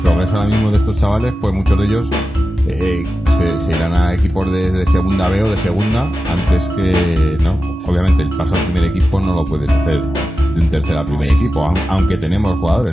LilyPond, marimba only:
\new Staff \with { instrumentName = "Marimba" } { \time 7/8 \key cis \minor \tempo 4 = 131 cis'8 e'4 e'4 cis'4 | cis'8 e'4 e'4 cis'4 | cis'8 e'4 e'4 cis'4 | cis'8 e'4 e'4 cis'4 |
cis'8 e'4 e'4 cis'4 | cis'8 e'4 e'4 cis'4 | cis'8 e'4 e'4 cis'4 | cis'8 e'4 e'4 cis'4 | }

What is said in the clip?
progreso ahora mismo de estos chavales, pues muchos de ellos se, irán a equipos de, segunda B o de segunda antes que, ¿no? Obviamente el paso al primer equipo no lo puedes hacer de un tercer al primer equipo, aunque tenemos jugadores,